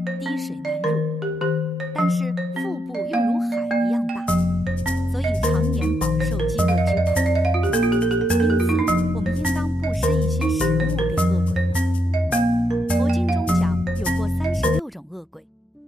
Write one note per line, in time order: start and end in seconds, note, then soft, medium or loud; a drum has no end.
0.07 0.64 C5 medium
0.26 0.64 C4 medium
0.65 1.03 D5 medium
0.84 1.22 D#3 medium
0.84 1.41 A#4 medium
1.22 1.40 G4 medium
1.41 1.79 D#3 medium
1.41 1.98 G4 medium
1.80 2.18 C5 medium
1.98 2.37 F3 medium
2.37 2.95 C5 medium
2.56 2.94 C4 medium
2.95 3.33 D5 medium
3.13 3.52 A#3 medium
3.13 3.71 F5 medium
3.52 3.70 D5 medium
3.71 4.09 A#3 medium
3.71 4.28 D5 medium
4.09 4.47 G5 medium
4.28 4.61 F1 loud
4.28 4.67 F3 medium
4.28 shaker medium
4.38 shaker soft
4.66 4.83 F1 medium
4.66 5.24 C5 medium
4.77 shaker soft
4.86 5.43 F1 medium
4.86 5.24 C4 medium
4.86 shaker medium
4.97 shaker soft
5.24 5.62 D#5 medium
5.34 shaker soft
5.43 5.92 D#2 loud
5.43 5.81 D#3 medium
5.43 6.01 A#4 medium
5.43 shaker medium
5.53 shaker soft
5.63 shaker soft
5.73 shaker soft
5.81 6.39 D#4 medium
5.81 shaker soft
6.01 6.50 A#1 medium
6.01 6.39 D#3 medium
6.01 shaker soft
6.20 6.77 C5 medium
6.31 shaker soft
6.40 6.77 A#4 medium
6.58 6.91 F2 loud
6.58 6.97 F3 medium
6.58 shaker medium
6.68 6.86 F5 medium
6.68 shaker soft
6.78 6.95 D#5 medium
6.87 7.05 D5 medium
6.97 7.13 F2 medium
6.97 7.15 D#5 medium
7.06 7.24 D5 medium
7.06 shaker soft
7.16 7.73 F2 medium
7.16 7.54 C4 medium
7.16 7.34 C5 medium
7.16 shaker medium
7.26 7.43 D5 medium
7.26 shaker soft
7.35 7.53 D#5 medium
7.45 7.62 F5 medium
7.54 7.72 F4 medium
7.63 7.81 G4 medium
7.63 shaker soft
7.73 8.22 A#1 loud
7.73 8.11 A#3 medium
7.73 7.91 A4 medium
7.73 shaker medium
7.83 8.00 F4 medium
7.92 8.10 G4 medium
7.92 shaker soft
8.01 8.19 A4 medium
8.01 shaker soft
8.11 8.29 G4 medium
8.11 shaker soft
8.21 8.39 A4 medium
8.30 8.79 F2 medium
8.30 8.68 A#3 medium
8.30 8.48 A#4 medium
8.30 shaker medium
8.40 8.58 A4 medium
8.50 8.67 G4 medium
8.59 8.77 F4 medium
8.59 shaker soft
8.69 8.86 D#4 medium
8.79 8.96 D4 medium
8.87 9.20 F1 loud
8.87 9.26 F3 loud
8.87 shaker medium
8.98 shaker soft
9.25 9.42 F1 medium
9.25 9.83 C5 medium
9.36 shaker soft
9.45 10.03 F1 medium
9.45 9.83 C4 medium
9.45 shaker medium
9.55 shaker soft
9.83 10.22 D#5 medium
9.93 shaker soft
10.03 10.51 D#2 loud
10.03 10.41 D#3 medium
10.03 10.60 A#4 medium
10.03 shaker medium
10.12 shaker soft
10.21 shaker soft
10.31 shaker soft
10.41 10.98 D#4 medium
10.41 shaker soft
10.60 11.09 A#1 medium
10.60 10.99 D#3 medium
10.60 11.18 G4 medium
10.60 shaker medium
10.80 11.37 C5 medium
10.89 shaker soft
10.99 11.37 A#4 medium
11.17 11.50 F2 loud
11.17 11.56 F3 medium
11.17 shaker medium
11.46 shaker soft
11.55 11.72 F2 medium
11.55 12.13 C5 medium
11.74 12.32 F2 medium
11.74 12.13 C4 medium
11.74 shaker medium
11.94 shaker soft
12.14 12.52 D#5 medium
12.32 12.81 A#1 medium
12.32 12.71 A#3 medium
12.32 12.90 F5 medium
12.32 shaker medium
12.70 13.28 A#4 medium
12.89 13.39 F2 medium
12.89 13.29 A#3 medium
12.89 13.48 D5 medium
12.89 shaker medium
13.10 13.67 G5 medium
13.29 13.67 F5 medium
13.47 13.80 F1 loud
13.47 13.87 F3 medium
13.47 shaker medium
13.58 shaker soft
13.86 14.02 F1 medium
13.86 14.44 C5 medium
13.96 shaker soft
14.05 14.63 F1 medium
14.05 14.44 C4 medium
14.05 shaker medium
14.16 shaker soft
14.44 14.79 D#5 medium
14.54 shaker soft
14.63 14.79 D#2 loud
14.63 14.79 D#3 medium
14.63 14.79 A#4 medium
14.63 shaker medium
14.73 shaker soft